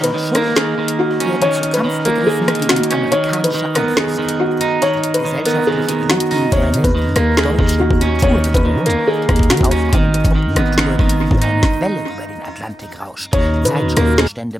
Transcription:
Already playing: clean electric guitar D#3
0.03 grand piano B4, closed hi-hat
0.14 clean electric guitar D#3
0.35 clean electric guitar A#3, grand piano A#4, cross-stick, closed hi-hat
0.56 clean electric guitar D#3, grand piano G#4, finger snap, snare
0.78 clean electric guitar D#3
0.88 closed hi-hat
0.99 grand piano F#4
1.20 clean electric guitar C#4, closed hi-hat
1.41 clean electric guitar D#3, grand piano C#5, closed hi-hat
1.63 closed hi-hat
1.73 grand piano B4, closed hi-hat
1.84 clean electric guitar D#3
2.05 clean electric guitar A#3, grand piano A#4, closed hi-hat
2.27 clean electric guitar D#3, grand piano G#4
2.48 clean electric guitar D#3, cross-stick, closed hi-hat
2.55 closed hi-hat
2.62 closed hi-hat
2.69 grand piano F#4, finger snap, snare, closed hi-hat
2.76 closed hi-hat
2.83 closed hi-hat
2.90 clean electric guitar C#4, closed hi-hat
3.12 clean electric guitar D#3, grand piano C#5, closed hi-hat
3.33 closed hi-hat
3.44 grand piano B4, closed hi-hat
3.54 clean electric guitar D#3
3.75 clean electric guitar B3, grand piano A#4, cross-stick, closed hi-hat
3.97 clean electric guitar D#3, grand piano G#4, finger snap, snare
4.18 clean electric guitar D#3
4.29 closed hi-hat
4.40 grand piano F#4
4.61 clean electric guitar D#4, closed hi-hat
4.82 clean electric guitar D#3, grand piano C#5, closed hi-hat
5.04 closed hi-hat
5.14 grand piano B4, closed hi-hat
5.25 clean electric guitar D#3
5.45 clean electric guitar B3, grand piano A#4, closed hi-hat
5.67 clean electric guitar D#3, grand piano G#4
5.88 clean electric guitar D#3, closed hi-hat
6.10 grand piano F#4, finger snap, snare
6.20 closed hi-hat
6.31 clean electric guitar D#4, open hi-hat
6.52 808-style bass D#2, clean electric guitar D#3, grand piano C#5, kick, closed hi-hat
6.73 808-style bass D#3, closed hi-hat
6.84 808-style bass D#2, grand piano B4, kick, closed hi-hat
6.95 clean electric guitar D#3
7.05 808-style bass F#2
7.16 808-style bass D#2, clean electric guitar A#3, grand piano A#4, cross-stick, closed hi-hat
7.37 clean electric guitar D#3, grand piano G#4, finger snap, snare
7.48 808-style bass C#2
7.59 808-style bass D#2, clean electric guitar D#3, kick
7.69 closed hi-hat
7.80 grand piano F#4
7.91 808-style bass D#2, kick
8.01 clean electric guitar C#4, closed hi-hat
8.22 808-style bass D#2, clean electric guitar D#3, grand piano C#5, kick, closed hi-hat
8.44 closed hi-hat
8.54 808-style bass D#2, grand piano B4, kick, closed hi-hat
8.65 clean electric guitar D#3
8.76 808-style bass F#3
8.86 808-style bass D#2, clean electric guitar A#3, grand piano A#4, closed hi-hat
9.07 clean electric guitar D#3, grand piano G#4
9.29 808-style bass D#2, clean electric guitar D#3, kick, cross-stick, closed hi-hat
9.36 kick, closed hi-hat
9.43 closed hi-hat
9.50 808-style bass D#3, grand piano F#4, finger snap, snare, closed hi-hat
9.57 808-style bass D#2, kick, closed hi-hat
9.64 closed hi-hat
9.71 clean electric guitar C#4, closed hi-hat
9.93 808-style bass G#1, clean electric guitar D#3, kick, closed hi-hat
10.14 closed hi-hat
10.25 808-style bass G#1, kick, closed hi-hat
10.35 clean electric guitar D#3
10.46 808-style bass G#2
10.56 808-style bass G#1, clean electric guitar B3, cross-stick, closed hi-hat
10.78 clean electric guitar D#3, finger snap, snare
10.99 808-style bass G#1, clean electric guitar D#3, kick
11.09 closed hi-hat
11.31 808-style bass G#2, kick
11.42 clean electric guitar D#4, closed hi-hat
11.63 kick, snare
13.33 808-style bass D#2, analog synth pad A#2 D#3 C#4 F#4, clean electric guitar D#3, grand piano C#5, kick, closed hi-hat
13.65 808-style bass D#3, grand piano B4, closed hi-hat
13.76 clean electric guitar D#3
13.81 808-style bass D#2
13.97 808-style bass D#2, clean electric guitar A#3, grand piano A#4, cross-stick, closed hi-hat
14.18 clean electric guitar D#3, grand piano G#4, finger snap, snare

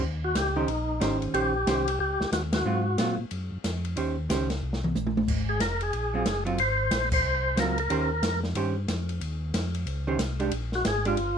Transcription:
0.02 tonewheel organ D#2
0.24 tonewheel organ F#4
0.35 tonewheel organ C#2 G4, snare, hi-hat pedal, ride
0.56 hollow-body jazz guitar D#3 C#4 G4 C5, tonewheel organ D#4
0.68 tonewheel organ A#1, ride
1.00 tonewheel organ G#1, hollow-body jazz guitar D#3 C#4 G4 C5, snare, hi-hat pedal, ride
1.21 tonewheel organ G#1, ride
1.34 tonewheel organ A#1 G4, hollow-body jazz guitar D#3 C#4 G4 C5, ride
1.66 tonewheel organ C2, hollow-body jazz guitar D#3 C#4 G4 C5, snare, hi-hat pedal, ride
1.88 ride
1.99 tonewheel organ C#2 G4
2.20 tonewheel organ C#2, snare
2.32 tonewheel organ D#2 F#4, snare, hi-hat pedal, ride
2.53 tonewheel organ F#4, snare, ride
2.65 tonewheel organ G#2, hollow-body jazz guitar F#3 C4 F4
2.98 tonewheel organ A#2, hollow-body jazz guitar F#3 C4 F4, snare, hi-hat pedal, ride
3.19 tonewheel organ A#2
3.31 tonewheel organ F#2, ride
3.52 tonewheel organ F#2
3.64 tonewheel organ F2, snare, hi-hat pedal, ride
3.85 ride
3.96 tonewheel organ D#2, hollow-body jazz guitar D#3 C#4 G4 C5, ride
4.29 tonewheel organ C#2, hollow-body jazz guitar D#3 C#4 G4 C5, snare, hi-hat pedal, ride
4.50 snare, ride
4.62 tonewheel organ C2
4.73 snare
4.84 mid tom
4.95 tonewheel organ A#1, hi-hat pedal, high tom
5.07 high tom
5.17 high tom
5.28 tonewheel organ G#1, kick, crash
5.49 tonewheel organ G#4
5.60 tonewheel organ F1 A#4, snare, hi-hat pedal, ride
5.81 tonewheel organ G#4, ride
5.93 tonewheel organ A#1, ride
6.14 hollow-body jazz guitar F#3 C4 F4
6.26 tonewheel organ F#1, snare, hi-hat pedal, ride
6.45 hollow-body jazz guitar F#3 C4 F4, ride
6.58 tonewheel organ G#1 C5, ride
6.91 tonewheel organ A#1, snare, hi-hat pedal, ride
7.12 tonewheel organ C5, kick, crash
7.24 tonewheel organ C2
7.56 tonewheel organ C#2 A#4, hollow-body jazz guitar F#3 C4 F4, snare, hi-hat pedal, ride
7.78 tonewheel organ A#4, ride
7.90 tonewheel organ D#2, hollow-body jazz guitar D#3 C#4 G4 C5, ride
8.22 tonewheel organ F2, snare, hi-hat pedal, ride
8.43 snare
8.55 tonewheel organ G2, hollow-body jazz guitar D#3 C#4 G4 C5, ride
8.88 tonewheel organ F2, snare, hi-hat pedal, ride
9.09 ride
9.21 tonewheel organ D#2, ride
9.54 tonewheel organ F2, snare, hi-hat pedal, ride
9.74 ride
9.86 tonewheel organ C#2, ride
10.07 hollow-body jazz guitar D#3 C#4 G4 C5
10.19 tonewheel organ C2, snare, hi-hat pedal, ride
10.40 hollow-body jazz guitar G#3 D4 G4, ride
10.51 tonewheel organ A#1, ride
10.72 tonewheel organ F#4, snare
10.85 tonewheel organ G#1 G#4, snare, hi-hat pedal, ride
11.05 hollow-body jazz guitar G#3 D4 G4, tonewheel organ F4, ride
11.17 tonewheel organ G1, ride

